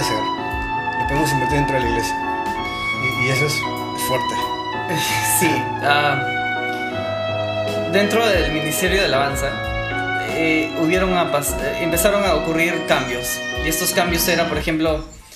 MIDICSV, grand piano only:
0, 0, Header, 1, 2, 480
1, 0, Start_track
1, 0, Tempo, 741656
1, 1205, Tempo, 713436
1, 1688, Time_signature, 12, 3, 24, 8
1, 2645, Tempo, 733496
1, 6005, Tempo, 775194
1, 6965, Tempo, 806452
1, 9305, End_track
2, 0, Start_track
2, 0, Title_t, "Grand piano"
2, 0, Program_c, 0, 0
2, 0, Control_c, 0, 64, 127
2, 0, Note_on_c, 0, 33, 40
2, 0, Note_on_c, 0, 40, 30
2, 0, Note_on_c, 0, 61, 32
2, 0, Note_on_c, 0, 64, 29
2, 0, Note_on_c, 0, 66, 34
2, 2, Note_off_c, 0, 64, 0
2, 2, Note_on_c, 0, 64, 30
2, 3, Note_off_c, 0, 66, 0
2, 3, Note_on_c, 0, 66, 33
2, 215, Note_off_c, 0, 61, 0
2, 217, Note_off_c, 0, 33, 0
2, 219, Note_off_c, 0, 64, 0
2, 219, Note_off_c, 0, 66, 0
2, 241, Note_on_c, 0, 33, 39
2, 485, Note_off_c, 0, 40, 0
2, 485, Note_on_c, 0, 40, 35
2, 725, Note_on_c, 0, 61, 32
2, 725, Note_on_c, 0, 64, 32
2, 731, Note_on_c, 0, 66, 35
2, 872, Note_off_c, 0, 40, 0
2, 943, Note_off_c, 0, 61, 0
2, 943, Note_off_c, 0, 64, 0
2, 946, Note_off_c, 0, 66, 0
2, 970, Note_on_c, 0, 61, 32
2, 972, Note_on_c, 0, 64, 32
2, 977, Note_on_c, 0, 66, 36
2, 1183, Note_off_c, 0, 61, 0
2, 1184, Note_off_c, 0, 64, 0
2, 1187, Note_off_c, 0, 66, 0
2, 1208, Note_on_c, 0, 61, 36
2, 1438, Note_off_c, 0, 61, 0
2, 1448, Note_on_c, 0, 61, 34
2, 1450, Note_on_c, 0, 64, 34
2, 1451, Note_on_c, 0, 66, 36
2, 1659, Note_off_c, 0, 33, 0
2, 1664, Note_off_c, 0, 61, 0
2, 1665, Note_off_c, 0, 64, 0
2, 1666, Note_off_c, 0, 66, 0
2, 1687, Note_on_c, 0, 33, 44
2, 1699, Control_c, 0, 64, 0
2, 1805, Control_c, 0, 64, 127
2, 1923, Note_on_c, 0, 45, 35
2, 2167, Note_on_c, 0, 59, 31
2, 2168, Note_on_c, 0, 63, 29
2, 2170, Note_on_c, 0, 66, 34
2, 2305, Note_off_c, 0, 45, 0
2, 2381, Note_off_c, 0, 59, 0
2, 2382, Note_off_c, 0, 63, 0
2, 2383, Note_off_c, 0, 66, 0
2, 2405, Note_on_c, 0, 59, 31
2, 2406, Note_on_c, 0, 63, 32
2, 2409, Note_on_c, 0, 66, 37
2, 2623, Note_off_c, 0, 59, 0
2, 2624, Note_off_c, 0, 63, 0
2, 2625, Note_off_c, 0, 66, 0
2, 2650, Note_on_c, 0, 59, 34
2, 2875, Note_off_c, 0, 59, 0
2, 2885, Note_on_c, 0, 59, 34
2, 2888, Note_on_c, 0, 63, 33
2, 2890, Note_on_c, 0, 66, 36
2, 3098, Note_off_c, 0, 33, 0
2, 3100, Note_off_c, 0, 59, 0
2, 3102, Note_off_c, 0, 63, 0
2, 3103, Note_off_c, 0, 66, 0
2, 3127, Note_on_c, 0, 33, 42
2, 3359, Note_on_c, 0, 45, 36
2, 3598, Note_on_c, 0, 59, 33
2, 3602, Note_on_c, 0, 63, 33
2, 3602, Note_on_c, 0, 66, 38
2, 3744, Note_off_c, 0, 45, 0
2, 3815, Note_off_c, 0, 59, 0
2, 3817, Note_off_c, 0, 63, 0
2, 3818, Note_off_c, 0, 66, 0
2, 3833, Note_on_c, 0, 59, 35
2, 3836, Note_on_c, 0, 63, 34
2, 3836, Note_on_c, 0, 66, 37
2, 4052, Note_off_c, 0, 59, 0
2, 4054, Note_off_c, 0, 63, 0
2, 4054, Note_off_c, 0, 66, 0
2, 4075, Note_on_c, 0, 59, 34
2, 4303, Note_off_c, 0, 59, 0
2, 4313, Note_on_c, 0, 59, 36
2, 4317, Note_on_c, 0, 63, 33
2, 4317, Note_on_c, 0, 66, 38
2, 4530, Note_off_c, 0, 59, 0
2, 4533, Note_off_c, 0, 33, 0
2, 4533, Note_off_c, 0, 63, 0
2, 4533, Note_off_c, 0, 66, 0
2, 4555, Note_on_c, 0, 32, 46
2, 4570, Control_c, 0, 64, 0
2, 4659, Control_c, 0, 64, 127
2, 4794, Note_on_c, 0, 44, 37
2, 5036, Note_on_c, 0, 59, 31
2, 5036, Note_on_c, 0, 64, 31
2, 5040, Note_on_c, 0, 68, 34
2, 5177, Note_off_c, 0, 44, 0
2, 5250, Note_off_c, 0, 64, 0
2, 5251, Note_off_c, 0, 59, 0
2, 5253, Note_off_c, 0, 68, 0
2, 5269, Note_on_c, 0, 59, 34
2, 5274, Note_on_c, 0, 64, 33
2, 5279, Note_on_c, 0, 68, 35
2, 5488, Note_off_c, 0, 59, 0
2, 5490, Note_off_c, 0, 64, 0
2, 5493, Note_off_c, 0, 68, 0
2, 5516, Note_on_c, 0, 59, 36
2, 5752, Note_off_c, 0, 59, 0
2, 5762, Note_on_c, 0, 59, 30
2, 5762, Note_on_c, 0, 64, 29
2, 5764, Note_on_c, 0, 68, 33
2, 5977, Note_off_c, 0, 32, 0
2, 5982, Note_off_c, 0, 59, 0
2, 5983, Note_off_c, 0, 64, 0
2, 5983, Note_off_c, 0, 68, 0
2, 6007, Note_on_c, 0, 33, 46
2, 6017, Control_c, 0, 64, 0
2, 6109, Control_c, 0, 64, 127
2, 6241, Note_on_c, 0, 45, 33
2, 6482, Note_on_c, 0, 61, 32
2, 6484, Note_on_c, 0, 66, 34
2, 6624, Note_off_c, 0, 45, 0
2, 6699, Note_off_c, 0, 61, 0
2, 6700, Note_off_c, 0, 66, 0
2, 6715, Note_on_c, 0, 61, 32
2, 6717, Note_on_c, 0, 66, 33
2, 6937, Note_off_c, 0, 61, 0
2, 6938, Note_off_c, 0, 66, 0
2, 6969, Note_on_c, 0, 61, 33
2, 7193, Note_off_c, 0, 61, 0
2, 7202, Note_on_c, 0, 61, 31
2, 7204, Note_on_c, 0, 66, 35
2, 7416, Note_off_c, 0, 61, 0
2, 7417, Note_off_c, 0, 33, 0
2, 7417, Note_off_c, 0, 66, 0
2, 7442, Note_on_c, 0, 35, 37
2, 7449, Control_c, 0, 64, 0
2, 7567, Control_c, 0, 64, 127
2, 7680, Note_on_c, 0, 42, 31
2, 7922, Note_on_c, 0, 59, 28
2, 7925, Note_on_c, 0, 66, 32
2, 8065, Note_off_c, 0, 42, 0
2, 8138, Note_off_c, 0, 59, 0
2, 8139, Note_off_c, 0, 66, 0
2, 8160, Note_on_c, 0, 59, 29
2, 8166, Note_on_c, 0, 66, 33
2, 8378, Note_off_c, 0, 59, 0
2, 8381, Note_off_c, 0, 66, 0
2, 8408, Note_on_c, 0, 59, 31
2, 8644, Note_off_c, 0, 59, 0
2, 8652, Note_on_c, 0, 66, 30
2, 8653, Note_on_c, 0, 59, 29
2, 8865, Note_off_c, 0, 35, 0
2, 8867, Note_off_c, 0, 66, 0
2, 8868, Note_off_c, 0, 59, 0
2, 8891, Note_on_c, 0, 35, 34
2, 9128, Note_on_c, 0, 42, 29
2, 9305, Note_off_c, 0, 35, 0
2, 9305, Note_off_c, 0, 42, 0
2, 9305, End_track
0, 0, End_of_file